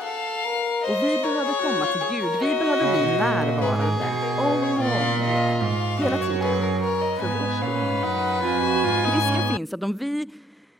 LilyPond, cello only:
\new Staff \with { instrumentName = "Cello" } { \clef bass \time 6/8 \key ees \minor \tempo 4. = 50 r2. | r8 des16 ces16 bes,8 aes,8 ces4 | bes,4 aes,8 ges,4. | \key gis \dorian gis,8 ais,16 gis,16 fis,8 eis,8 gis,4 | }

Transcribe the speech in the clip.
Och vi behöver komma till Gud. Vi behöver bli närvarande om och om igen, hela tiden, för vår skull. Risken finns att om vi